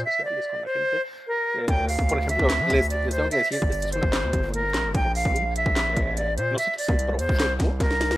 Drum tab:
HH |----------------|x-o-x-x-x-x-x-x-|x-o-xxx-x-x-x-x-|x-o-x-x-x-x-x-x-|
CP |----------------|--------x-------|--------x-----x-|--------x-------|
SD |----------------|--------o-------|--------o-----o-|--------o-------|
BD |----------------|o--o---o--o-----|---o---o--o-----|o--o---o--o-----|

HH |x-o-x-x-x-x-x-x-|
CP |--------x-------|
SD |--------o-o-oooo|
BD |---o---o--o-o---|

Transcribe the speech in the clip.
sociales con la gente. Eh, por ejemplo, les, tengo que decir, esta es una parte muy bonita de mi currículum. Eh, nosotros en Profeco,